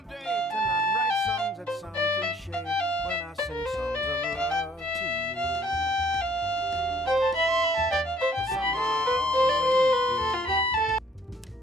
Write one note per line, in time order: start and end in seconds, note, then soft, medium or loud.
0.24 0.51 F5 medium
0.53 1.12 A5 medium
1.10 1.38 G5 medium
1.38 1.46 F5 medium
1.67 1.75 C5 medium
1.95 2.22 D5 medium
2.22 2.30 E5 medium
2.53 2.58 F5 medium
2.66 2.82 G5 medium
2.80 3.09 F5 medium
3.10 3.18 E5 medium
3.38 3.44 D5 medium
3.51 3.66 A#4 medium
3.65 3.96 C5 medium
3.95 4.24 D5 medium
4.23 4.37 E5 medium
4.37 4.50 F5 medium
4.51 4.59 G5 medium
4.80 5.36 E5 medium
5.36 5.64 F5 medium
5.64 6.23 G5 medium
6.21 7.06 F5 medium
7.06 7.33 C5 medium
7.06 7.13 G5 medium
7.22 7.35 A5 medium
7.35 7.91 E5 medium
7.35 7.49 B5 medium
7.50 7.65 C6 medium
7.63 7.76 B5 medium
7.76 7.90 A5 medium
7.91 8.00 D5 medium
7.91 7.97 G5 medium
8.05 8.18 F5 medium
8.19 8.29 C5 medium
8.19 8.33 E5 medium
8.34 8.47 G5 medium
8.48 8.76 G4 medium
8.48 8.53 A5 medium
8.62 8.76 B5 medium
8.77 9.05 A4 medium
8.77 10.43 C6 medium
9.06 9.14 B4 medium
9.33 9.50 C5 medium
9.48 9.62 D5 medium
9.62 9.93 C5 medium
9.92 10.19 B4 medium
10.20 10.35 A4 medium
10.33 10.47 F4 medium
10.47 10.56 G4 medium
10.47 10.76 B5 medium
10.74 10.98 A4 medium
10.74 10.98 A5 medium